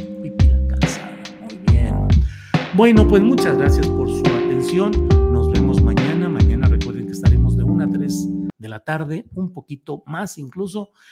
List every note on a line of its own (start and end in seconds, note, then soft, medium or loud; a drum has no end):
0.00 1.63 G3 soft
0.00 1.64 G#3 soft
0.00 1.64 D#4 medium
0.00 1.20 C5 medium
0.39 0.79 C2 medium
0.39 kick medium
0.39 closed hi-hat medium
0.82 snare loud
0.82 closed hi-hat medium
1.25 closed hi-hat medium
1.50 closed hi-hat soft
1.68 2.07 G1 loud
1.68 kick loud
1.68 closed hi-hat medium
2.10 kick medium
2.10 closed hi-hat medium
2.54 snare loud
2.54 closed hi-hat medium
2.96 5.07 F3 medium
2.96 5.07 A#3 soft
2.96 5.07 D4 medium
2.96 3.15 F4 medium
2.96 kick medium
2.96 closed hi-hat medium
3.38 4.27 G4 loud
3.38 closed hi-hat medium
3.66 kick medium
3.83 4.22 F1 medium
3.83 closed hi-hat medium
4.24 5.06 F4 medium
4.24 snare loud
4.24 closed hi-hat medium
4.68 closed hi-hat medium
4.93 5.10 D2 medium
4.93 closed hi-hat soft
5.10 5.50 D#2 loud
5.10 7.64 G4 medium
5.10 kick loud
5.10 closed hi-hat medium
5.53 5.77 D2 medium
5.53 6.13 F3 medium
5.53 6.14 G3 medium
5.53 6.14 D4 medium
5.53 closed hi-hat medium
5.78 kick medium
5.78 closed hi-hat soft
5.97 snare loud
5.97 closed hi-hat medium
6.40 6.79 D#2 medium
6.40 kick medium
6.40 closed hi-hat medium
6.63 kick loud
6.63 closed hi-hat soft
6.81 closed hi-hat medium
7.25 7.65 A#1 medium
7.25 kick loud
7.25 closed hi-hat medium
7.68 8.07 F3 soft
7.68 8.07 G3 soft
7.68 8.07 D4 medium